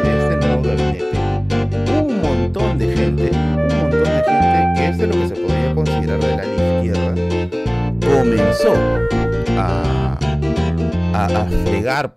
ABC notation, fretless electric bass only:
X:1
M:3/4
L:1/8
Q:"Swing" 1/4=166
K:Fmix
V:1 name="Fretless electric bass" clef=bass
D,,6 | G,,,6 | F,,,2 C,,2 D,,2 | E,,6 |
F,,6 | E,,6 | F,,6 | B,,,6 |
B,,,2 A,,,2 B,,,2 | C,,2 D,,2 =E,,2 | F,,6 |]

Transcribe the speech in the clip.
de este nuevo gabinete, un montón de gente, un montón de gente, que es de lo que se podría considerar de la izquierda, comenzó a, a, fregar